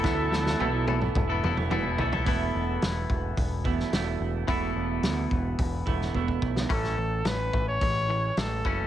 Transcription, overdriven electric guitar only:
X:1
M:4/4
L:1/16
Q:1/4=108
K:Emix
V:1 name="Overdriven electric guitar"
[E,,B,,E,A,B,E]2 [E,A,B,E]2 [E,,B,,E,A,B,E] [E,A,B,E]2 [E,A,B,E]2 [E,A,B,E]2 [E,A,B,E] [E,,B,,E,A,B,E] [E,A,B,E] [E,A,B,E] [E,A,B,E] | [E,,B,,E,A,B,E]8- [E,,B,,E,A,B,E]2 [E,,B,,E,A,B,E]2 [E,,B,,E,A,B,E]4 | [E,,B,,E,A,B,E]8- [E,,B,,E,A,B,E]2 [E,,B,,E,A,B,E]2 [E,,B,,E,A,B,E]4 | A,,4 C2 E,2 G,2 E,2 G,2 E2 |]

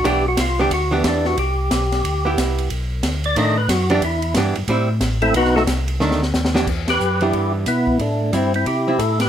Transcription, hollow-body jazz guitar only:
X:1
M:4/4
L:1/8
Q:"Swing" 1/4=181
K:Em
V:1 name="Hollow-body jazz guitar"
[E,B,DG] z2 [E,B,DG] z [E,B,DG]3 | z4 z [B,EG]3 | z4 [^D,A,=D] z2 [E,B,DG] | z2 [E,B,DG] z [G,CE] z3 |
z4 [^D,A,=D] z2 [E,B,DG] | z3 [E,B,DG]3 z2 | z2 [G,CE] z2 [G,CE] z2 |]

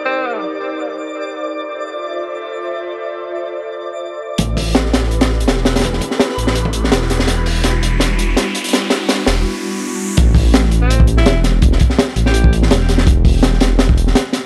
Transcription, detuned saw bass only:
X:1
M:4/4
L:1/8
Q:"Swing 16ths" 1/4=166
K:Am
V:1 name="Detuned saw bass" clef=bass
z8 | z8 | z8 | A,,,3 A,,,3 E,,,2- |
E,,, z2 A,,,3 E,,,2 | E,,,3 E,,,3 z2 | z3 E,,, z4 | A,,,3 A,,,3 E,,,2- |
E,,, z2 A,,,3 E,,,2 | E,,,3 E,,,3 z2 |]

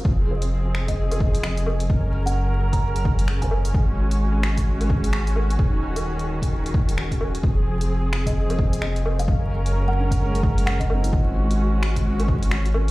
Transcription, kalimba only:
X:1
M:4/4
L:1/16
Q:"Swing 16ths" 1/4=130
K:Fphr
V:1 name="Kalimba"
z6 z e2 z3 e2 z2 | z3 g2 z2 b2 z4 a3 | z16 | z16 |
z6 z e2 z3 e2 z f | z4 z g2 z4 z g e3 | z16 |]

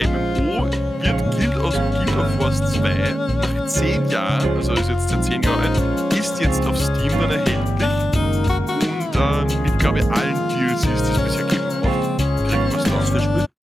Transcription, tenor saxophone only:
X:1
M:4/4
L:1/16
Q:"Swing 16ths" 1/4=89
K:Bbm
V:1 name="Tenor saxophone"
F3 D12- D- | D12 F4 | E2 D4 C2 D6 =D2 | E2 G G4 z4 z F4 |
E2 D4 C2 D6 =D2 |]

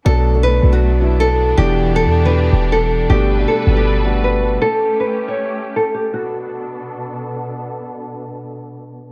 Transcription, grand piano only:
X:1
M:4/4
L:1/16
Q:1/4=158
K:Bm
V:1 name="Grand piano"
[B,,F,DA]2 z [B,,F,DA]2 z [B,,F,DA]3 z [B,,F,DE]4 z2 | [B,,E,DG]4- [B,,E,DG] z2 [B,,E,DG]4- [B,,E,DG] z4 | [B,,A,DG]2 z [B,,A,DG]2 z [B,,A,DG]3 z [B,,A,DF]4 z2 | z16 |
z16 | z16 |]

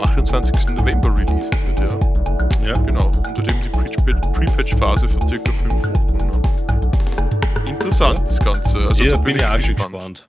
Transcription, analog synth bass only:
X:1
M:4/4
L:1/16
Q:"Swing 16ths" 1/4=122
K:Bm
V:1 name="Analog synth bass" clef=bass
z B,,, F,,, B,,, z2 B,,, B,,, z B,,, D,, z2 F,,, A,,, z | z B,,, F,,, B,,, z2 B,,, B,,, z B,,, z4 B,,, z | z B,,, F,,, B,,, z2 B,,, B,,, z B,,, D,, z2 F,,, A,,, z | z B,,, F,,, B,,, z2 B,,, B,,, z2 F,,, z4 z |
z B,,, F,,, B,,, z2 B,,, B,,, z B,,, D,, z2 F,,, A,,, z |]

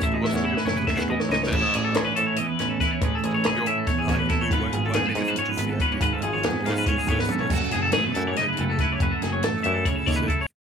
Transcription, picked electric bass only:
X:1
M:7/8
L:1/16
Q:1/4=140
K:C#m
V:1 name="Picked electric bass" clef=bass
A,,,3 E,,2 z F,,,3 E,,2 z C,,2 | A,,, z A,,,2 C,, z A,,2 z2 A,,,2 z2 | A,,, z A,,,2 C,, z A,,2 z2 A,,,2 z2 | G,,, z G,,,2 ^E,, z G,,2 z2 G,,,2 z2 |
G,,, z G,,,2 ^E,, z G,,2 z2 G,,,2 z2 | F,,, z F,,,2 A,,, z F,,2 z2 F,,,2 z2 | F,,, z F,,,2 A,,, z F,,2 z2 D,,2 z2 |]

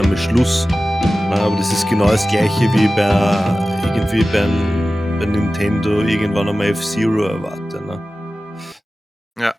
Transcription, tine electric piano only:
X:1
M:12/8
L:1/8
Q:3/8=53
K:Em
V:1 name="Tine electric piano"
[GBe] [GBe] [GBe] [GBe] [GBe] [GBf] [GBe] [GBe] [GBe] [GBd] [GBe] [GBe] | [GBe]12 |]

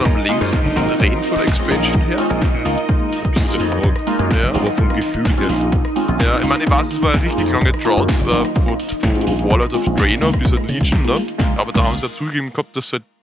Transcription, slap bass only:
X:1
M:4/4
L:1/16
Q:1/4=127
K:Db
V:1 name="Slap bass" clef=bass
G,, z2 G,, z G,,, A,,, z4 z G,,, z B,,, z | B,,, z2 B,,, z B,, D,, z4 z B,,, z F,, z | G,, z2 G,, z G,,, A,,, z4 z G,,, z B,,, z | B,,, z2 B,,, z B,, D,, z4 z B,,, z F,, z |
G,, z2 G,, z G,,, A,,, z4 z G,,, z B,,, z | B,,, z2 B,,, z B,, D,, z3 D, D,, z4 | D,, z2 D,,2 z8 z3 |]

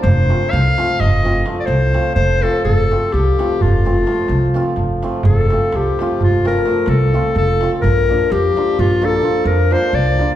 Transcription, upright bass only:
X:1
M:11/8
L:1/8
Q:1/4=127
K:F
V:1 name="Upright bass" clef=bass
F,,,2 C,, z F,,,3 C,,2 F,,,2 | F,,,2 C,, z F,,,3 C,,2 F,,,2 | F,,,2 C,, z F,,,3 C,,2 F,,,2 | B,,,2 F,, z B,,,3 F,,2 C,,2 |]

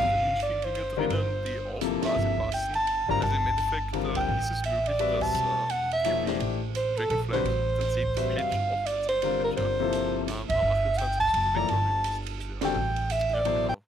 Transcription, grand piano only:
X:1
M:3/4
L:1/8
Q:"Swing" 1/4=170
K:Gdor
V:1 name="Grand piano"
z4 z [D,G,CFB] | z4 [C,F,B,EA]2- | [C,F,B,EA] z4 [D,G,CFB] | z4 [D,G,CFB]2 |
z4 [G,C^F=Be]2- | [G,C^F=Be] z3 [=F,_B,_E_A^c] [=E,=A,DG=c]- | [E,A,DGc] z4 [D,G,C^F=B] | z4 [G,C^F=Be]2 |
z4 [D,G,CFB]2- | [D,G,CFB] [C,F,B,EA]3 z2 | z4 z [F,B,EAd] | z4 z [D,G,C^FA] |
z4 [=B,,^F,EAc]2 |]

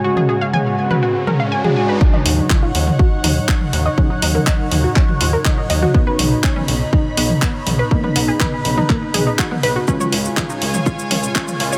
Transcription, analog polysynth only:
X:1
M:4/4
L:1/16
Q:1/4=122
K:Ebm
V:1 name="Analog polysynth" clef=bass
[D,A,G]6 [D,A,G]6- [D,A,G] [D,A,G] [D,A,G]2 | [D,G,E]6 [D,G,E]8- [D,G,E]2 | [D,G,E]6 [D,G,E]8- [D,G,E]2 | [^C,=B,^D]6 [C,B,D]8- [C,B,D]2 |
[^C,=B,^D]6 [C,B,D]8- [C,B,D]2 | [D,A,F]6 [D,A,F]8- [D,A,F]2 |]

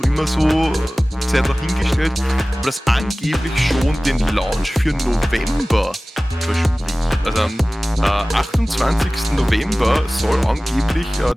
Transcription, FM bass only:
X:1
M:4/4
L:1/16
Q:"Swing 16ths" 1/4=127
K:Ador
V:1 name="FM bass" clef=bass
B,,,3 B,,,3 B,,, z2 B,,,3 B,,,3 B,,,- | B,,,2 C,,4 z2 B,,,2 z2 A,,,3 B,,, | E,,,3 E,,,3 E,,, z2 E,,,3 E,,,3 z | z4 z E,,4 E,,,3 E,,,2 E,, z |
A,,,3 A,,,3 A,,, z2 A,,,3 A,,,3 A,,,- | A,,, A,,,2 C,,3 C,,3 A,,,3 G,,,3 A,,, |]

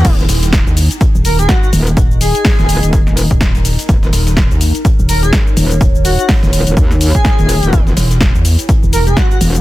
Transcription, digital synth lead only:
X:1
M:4/4
L:1/16
Q:"Swing 16ths" 1/4=125
K:Ebphr
V:1 name="Digital synth lead"
z8 z2 B A G G z2 | z2 A6 z8 | z8 z2 B A z4 | z2 G G z6 z A4- A |
z8 z2 B ^G _G G z2 |]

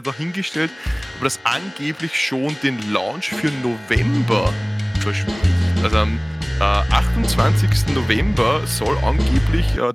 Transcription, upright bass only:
X:1
M:4/4
L:1/8
Q:"Swing" 1/4=122
K:Cphr
V:1 name="Upright bass" clef=bass
z8 | z8 | B,,2 A,,2 G,, z F,,2 | E,,2 C,,2 B,,,2 A,,,2 |
F,,,2 B,,,2 C,,2 A,,,2 |]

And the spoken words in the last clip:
dahingestellt, aber das angeblich schon den Launch für November verspricht. Also am, äh, 28. November soll angeblich, äh,